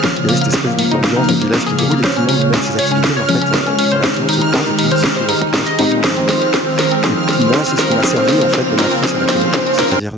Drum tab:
HH |xxoxx-oxx-oxxxox|xxoxx-oxx-oxxxox|xxoxx-oxx-oxxxox|xxoxx-oxx-oxxxox|
SD |o---o---o---o---|o---o---o---o---|o---o---o---o---|o-o-o-o-o-o-o-o-|
BD |o---o---o---o---|o---o---o---o---|o---o---o--oo---|o---o---o---o---|

HH |xxoxx-oxx-oxxxox|
SD |o-o-o-o-o-o-o-o-|
BD |o---o---o---o---|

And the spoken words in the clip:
il y avait cette espèce d'ambiance de village qui grouille et que tout le monde mène ses activités, mais en fait, voilà, tout le monde se croise et tout le monde sait qu'ils vont se croiser à un moment donné. Et moi, c'est ce qui m'a servi en fait de matrice à la commune, c'est-à-dire